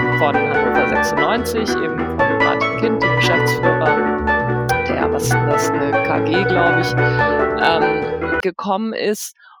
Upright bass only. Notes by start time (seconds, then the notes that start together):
0.03 B1
0.24 A1
0.54 D2
0.87 D2
1.07 D2
1.37 E2
1.69 E2
1.89 E2
2.19 A1
2.52 A1
2.73 A#1
3.02 B1
3.34 B1
3.56 B1
3.86 D2
4.18 D2
4.39 B1
4.70 E2
5.01 E2
5.22 B1
5.52 A1
5.83 A1
6.05 A1
6.35 B1
6.66 B1
6.88 B1
7.17 D2
7.50 D2
7.71 D2
8.02 E2
8.34 E2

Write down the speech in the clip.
von Hannover 96, eben von Martin Kind, dem Geschäftsführer, der, was ist denn das, eine KG, glaube ich, ähm, gekommen ist.